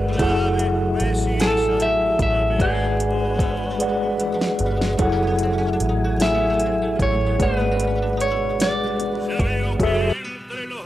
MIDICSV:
0, 0, Header, 1, 6, 480
1, 0, Start_track
1, 0, Tempo, 800000
1, 116, Time_signature, 6, 3, 24, 8
1, 6078, End_track
2, 0, Start_track
2, 0, Title_t, "Clean electric guitar"
2, 0, Program_c, 0, 27
2, 850, Note_on_c, 0, 69, 104
2, 1090, Note_off_c, 0, 69, 0
2, 1093, Note_on_c, 0, 76, 102
2, 1308, Note_off_c, 0, 76, 0
2, 1334, Note_on_c, 0, 76, 94
2, 1568, Note_on_c, 0, 68, 77
2, 1572, Note_off_c, 0, 76, 0
2, 2498, Note_off_c, 0, 68, 0
2, 3732, Note_on_c, 0, 76, 113
2, 4212, Note_off_c, 0, 76, 0
2, 4214, Note_on_c, 0, 73, 87
2, 4452, Note_off_c, 0, 73, 0
2, 4454, Note_on_c, 0, 71, 91
2, 4929, Note_on_c, 0, 73, 80
2, 4939, Note_off_c, 0, 71, 0
2, 5168, Note_off_c, 0, 73, 0
2, 5170, Note_on_c, 0, 74, 93
2, 5679, Note_off_c, 0, 74, 0
2, 6078, End_track
3, 0, Start_track
3, 0, Title_t, "Tine electric piano"
3, 0, Program_c, 1, 4
3, 0, Control_c, 1, 64, 127
3, 0, Note_on_c, 1, 56, 72
3, 0, Note_on_c, 1, 68, 60
3, 0, Note_on_c, 1, 70, 52
3, 0, Note_on_c, 1, 71, 68
3, 0, Note_on_c, 1, 74, 62
3, 0, Note_on_c, 1, 78, 82
3, 111, Note_on_c, 1, 54, 103
3, 116, Note_on_c, 1, 64, 90
3, 122, Note_off_c, 1, 68, 0
3, 122, Note_on_c, 1, 68, 99
3, 123, Control_c, 1, 64, 0
3, 124, Note_off_c, 1, 70, 0
3, 125, Note_off_c, 1, 56, 0
3, 125, Note_off_c, 1, 78, 0
3, 127, Note_off_c, 1, 71, 0
3, 128, Note_off_c, 1, 74, 0
3, 128, Note_on_c, 1, 69, 85
3, 134, Note_on_c, 1, 78, 113
3, 221, Control_c, 1, 64, 127
3, 701, Note_off_c, 1, 54, 0
3, 704, Note_off_c, 1, 64, 0
3, 706, Note_off_c, 1, 68, 0
3, 710, Note_off_c, 1, 69, 0
3, 712, Note_off_c, 1, 78, 0
3, 829, Note_on_c, 1, 54, 58
3, 833, Note_on_c, 1, 64, 56
3, 840, Note_on_c, 1, 80, 56
3, 847, Note_on_c, 1, 69, 51
3, 851, Note_on_c, 1, 81, 67
3, 1420, Note_off_c, 1, 54, 0
3, 1422, Note_off_c, 1, 64, 0
3, 1426, Note_off_c, 1, 80, 0
3, 1429, Note_off_c, 1, 69, 0
3, 1431, Note_off_c, 1, 81, 0
3, 1551, Note_on_c, 1, 56, 87
3, 1556, Note_on_c, 1, 68, 81
3, 1561, Note_on_c, 1, 71, 83
3, 1563, Control_c, 1, 64, 0
3, 1567, Note_on_c, 1, 74, 79
3, 1574, Note_on_c, 1, 78, 95
3, 1665, Control_c, 1, 64, 127
3, 2141, Note_off_c, 1, 56, 0
3, 2144, Note_off_c, 1, 68, 0
3, 2146, Note_off_c, 1, 71, 0
3, 2149, Note_off_c, 1, 74, 0
3, 2153, Note_off_c, 1, 78, 0
3, 2268, Note_on_c, 1, 56, 68
3, 2274, Note_on_c, 1, 68, 67
3, 2278, Note_on_c, 1, 71, 62
3, 2285, Note_on_c, 1, 74, 66
3, 2292, Note_on_c, 1, 78, 76
3, 2860, Note_off_c, 1, 56, 0
3, 2862, Note_off_c, 1, 68, 0
3, 2865, Note_off_c, 1, 71, 0
3, 2868, Note_off_c, 1, 74, 0
3, 2871, Note_off_c, 1, 78, 0
3, 2989, Note_on_c, 1, 54, 110
3, 2995, Note_on_c, 1, 64, 87
3, 3001, Note_on_c, 1, 68, 88
3, 3003, Control_c, 1, 64, 0
3, 3004, Note_on_c, 1, 69, 96
3, 3011, Note_on_c, 1, 78, 115
3, 3113, Control_c, 1, 64, 127
3, 3580, Note_off_c, 1, 54, 0
3, 3583, Note_off_c, 1, 64, 0
3, 3586, Note_off_c, 1, 68, 0
3, 3588, Note_off_c, 1, 69, 0
3, 3591, Note_off_c, 1, 78, 0
3, 3710, Note_on_c, 1, 54, 65
3, 3719, Note_on_c, 1, 64, 57
3, 3725, Note_on_c, 1, 68, 52
3, 3727, Note_on_c, 1, 69, 52
3, 3737, Note_on_c, 1, 80, 66
3, 4301, Note_off_c, 1, 54, 0
3, 4305, Note_off_c, 1, 64, 0
3, 4308, Note_off_c, 1, 68, 0
3, 4309, Note_off_c, 1, 69, 0
3, 4314, Note_off_c, 1, 80, 0
3, 4431, Note_on_c, 1, 56, 83
3, 4435, Note_on_c, 1, 68, 75
3, 4443, Note_on_c, 1, 71, 74
3, 4445, Control_c, 1, 64, 0
3, 4449, Note_on_c, 1, 74, 79
3, 4454, Note_on_c, 1, 78, 94
3, 4551, Control_c, 1, 64, 127
3, 5021, Note_off_c, 1, 56, 0
3, 5023, Note_off_c, 1, 68, 0
3, 5027, Note_off_c, 1, 71, 0
3, 5030, Note_off_c, 1, 74, 0
3, 5033, Note_off_c, 1, 78, 0
3, 5153, Note_on_c, 1, 56, 55
3, 5162, Note_on_c, 1, 68, 48
3, 5165, Note_on_c, 1, 71, 55
3, 5171, Note_on_c, 1, 74, 61
3, 5177, Note_on_c, 1, 78, 65
3, 5742, Note_off_c, 1, 56, 0
3, 5746, Note_off_c, 1, 68, 0
3, 5748, Note_off_c, 1, 71, 0
3, 5751, Note_off_c, 1, 74, 0
3, 5754, Note_off_c, 1, 78, 0
3, 5876, Note_on_c, 1, 54, 112
3, 5880, Note_on_c, 1, 66, 90
3, 5883, Control_c, 1, 64, 0
3, 5888, Note_on_c, 1, 68, 95
3, 5892, Note_on_c, 1, 69, 101
3, 5899, Note_on_c, 1, 76, 127
3, 5975, Control_c, 1, 64, 127
3, 6078, Note_off_c, 1, 54, 0
3, 6078, Note_off_c, 1, 66, 0
3, 6078, Note_off_c, 1, 68, 0
3, 6078, Note_off_c, 1, 69, 0
3, 6078, Note_off_c, 1, 76, 0
3, 6078, End_track
4, 0, Start_track
4, 0, Title_t, "Tonewheel organ"
4, 0, Program_c, 2, 16
4, 0, Note_on_c, 2, 56, 66
4, 0, Note_on_c, 2, 62, 64
4, 0, Note_on_c, 2, 66, 61
4, 0, Note_on_c, 2, 71, 69
4, 98, Note_off_c, 2, 56, 0
4, 98, Note_off_c, 2, 62, 0
4, 98, Note_off_c, 2, 71, 0
4, 99, Note_off_c, 2, 66, 0
4, 111, Note_on_c, 2, 66, 56
4, 112, Note_on_c, 2, 54, 67
4, 113, Note_on_c, 2, 64, 61
4, 114, Note_on_c, 2, 57, 73
4, 1539, Note_off_c, 2, 66, 0
4, 1540, Note_off_c, 2, 54, 0
4, 1540, Note_off_c, 2, 57, 0
4, 1540, Note_off_c, 2, 64, 0
4, 1558, Note_on_c, 2, 56, 61
4, 1559, Note_on_c, 2, 62, 60
4, 1559, Note_on_c, 2, 66, 52
4, 1560, Note_on_c, 2, 71, 77
4, 2983, Note_off_c, 2, 56, 0
4, 2983, Note_off_c, 2, 62, 0
4, 2983, Note_off_c, 2, 66, 0
4, 2984, Note_off_c, 2, 71, 0
4, 2998, Note_on_c, 2, 54, 60
4, 2998, Note_on_c, 2, 57, 72
4, 3000, Note_on_c, 2, 80, 58
4, 3001, Note_on_c, 2, 64, 58
4, 4423, Note_off_c, 2, 54, 0
4, 4423, Note_off_c, 2, 57, 0
4, 4424, Note_off_c, 2, 64, 0
4, 4424, Note_off_c, 2, 80, 0
4, 4430, Note_on_c, 2, 62, 61
4, 4431, Note_on_c, 2, 56, 64
4, 4431, Note_on_c, 2, 66, 62
4, 4432, Note_on_c, 2, 71, 65
4, 5859, Note_off_c, 2, 56, 0
4, 5859, Note_off_c, 2, 62, 0
4, 5859, Note_off_c, 2, 66, 0
4, 5860, Note_off_c, 2, 71, 0
4, 5872, Note_on_c, 2, 64, 61
4, 5875, Note_on_c, 2, 54, 63
4, 5875, Note_on_c, 2, 80, 60
4, 5877, Note_on_c, 2, 57, 68
4, 6078, Note_off_c, 2, 54, 0
4, 6078, Note_off_c, 2, 57, 0
4, 6078, Note_off_c, 2, 64, 0
4, 6078, Note_off_c, 2, 80, 0
4, 6078, End_track
5, 0, Start_track
5, 0, Title_t, "Fingered electric bass"
5, 0, Program_c, 3, 33
5, 0, Note_on_c, 3, 31, 89
5, 92, Note_off_c, 3, 31, 0
5, 118, Note_on_c, 3, 30, 109
5, 573, Note_off_c, 3, 30, 0
5, 603, Note_on_c, 3, 33, 91
5, 1295, Note_off_c, 3, 33, 0
5, 1318, Note_on_c, 3, 33, 94
5, 1533, Note_off_c, 3, 33, 0
5, 1559, Note_on_c, 3, 32, 108
5, 2734, Note_off_c, 3, 32, 0
5, 2762, Note_on_c, 3, 31, 86
5, 2975, Note_off_c, 3, 31, 0
5, 2999, Note_on_c, 3, 30, 103
5, 3454, Note_off_c, 3, 30, 0
5, 3483, Note_on_c, 3, 33, 79
5, 4176, Note_off_c, 3, 33, 0
5, 4199, Note_on_c, 3, 33, 83
5, 4414, Note_off_c, 3, 33, 0
5, 4441, Note_on_c, 3, 32, 101
5, 5615, Note_off_c, 3, 32, 0
5, 5638, Note_on_c, 3, 31, 100
5, 5853, Note_off_c, 3, 31, 0
5, 5880, Note_on_c, 3, 30, 104
5, 6078, Note_off_c, 3, 30, 0
5, 6078, End_track
6, 0, Start_track
6, 0, Title_t, "Drums"
6, 116, Note_on_c, 9, 36, 110
6, 116, Note_on_c, 9, 42, 69
6, 176, Note_off_c, 9, 36, 0
6, 176, Note_off_c, 9, 42, 0
6, 355, Note_on_c, 9, 42, 61
6, 415, Note_off_c, 9, 42, 0
6, 599, Note_on_c, 9, 42, 53
6, 659, Note_off_c, 9, 42, 0
6, 838, Note_on_c, 9, 42, 67
6, 847, Note_on_c, 9, 38, 111
6, 898, Note_off_c, 9, 42, 0
6, 907, Note_off_c, 9, 38, 0
6, 1079, Note_on_c, 9, 42, 47
6, 1139, Note_off_c, 9, 42, 0
6, 1315, Note_on_c, 9, 36, 85
6, 1315, Note_on_c, 9, 42, 51
6, 1375, Note_off_c, 9, 36, 0
6, 1375, Note_off_c, 9, 42, 0
6, 1558, Note_on_c, 9, 36, 104
6, 1560, Note_on_c, 9, 42, 69
6, 1618, Note_off_c, 9, 36, 0
6, 1620, Note_off_c, 9, 42, 0
6, 1800, Note_on_c, 9, 42, 58
6, 1860, Note_off_c, 9, 42, 0
6, 2035, Note_on_c, 9, 36, 95
6, 2041, Note_on_c, 9, 42, 54
6, 2095, Note_off_c, 9, 36, 0
6, 2101, Note_off_c, 9, 42, 0
6, 2280, Note_on_c, 9, 42, 79
6, 2340, Note_off_c, 9, 42, 0
6, 2518, Note_on_c, 9, 42, 47
6, 2578, Note_off_c, 9, 42, 0
6, 2648, Note_on_c, 9, 38, 76
6, 2708, Note_off_c, 9, 38, 0
6, 2753, Note_on_c, 9, 42, 44
6, 2813, Note_off_c, 9, 42, 0
6, 2889, Note_on_c, 9, 38, 83
6, 2949, Note_off_c, 9, 38, 0
6, 2992, Note_on_c, 9, 42, 74
6, 2995, Note_on_c, 9, 36, 102
6, 3052, Note_off_c, 9, 42, 0
6, 3055, Note_off_c, 9, 36, 0
6, 3232, Note_on_c, 9, 42, 58
6, 3292, Note_off_c, 9, 42, 0
6, 3481, Note_on_c, 9, 42, 56
6, 3541, Note_off_c, 9, 42, 0
6, 3719, Note_on_c, 9, 42, 72
6, 3729, Note_on_c, 9, 38, 107
6, 3779, Note_off_c, 9, 42, 0
6, 3789, Note_off_c, 9, 38, 0
6, 3957, Note_on_c, 9, 42, 48
6, 4017, Note_off_c, 9, 42, 0
6, 4196, Note_on_c, 9, 36, 77
6, 4198, Note_on_c, 9, 42, 48
6, 4256, Note_off_c, 9, 36, 0
6, 4258, Note_off_c, 9, 42, 0
6, 4438, Note_on_c, 9, 36, 105
6, 4439, Note_on_c, 9, 42, 75
6, 4498, Note_off_c, 9, 36, 0
6, 4499, Note_off_c, 9, 42, 0
6, 4677, Note_on_c, 9, 42, 61
6, 4737, Note_off_c, 9, 42, 0
6, 4923, Note_on_c, 9, 42, 55
6, 4983, Note_off_c, 9, 42, 0
6, 5160, Note_on_c, 9, 42, 76
6, 5169, Note_on_c, 9, 38, 116
6, 5220, Note_off_c, 9, 42, 0
6, 5229, Note_off_c, 9, 38, 0
6, 5398, Note_on_c, 9, 42, 46
6, 5458, Note_off_c, 9, 42, 0
6, 5636, Note_on_c, 9, 36, 79
6, 5638, Note_on_c, 9, 42, 41
6, 5696, Note_off_c, 9, 36, 0
6, 5698, Note_off_c, 9, 42, 0
6, 5878, Note_on_c, 9, 36, 112
6, 5879, Note_on_c, 9, 42, 69
6, 5938, Note_off_c, 9, 36, 0
6, 5939, Note_off_c, 9, 42, 0
6, 6078, End_track
0, 0, End_of_file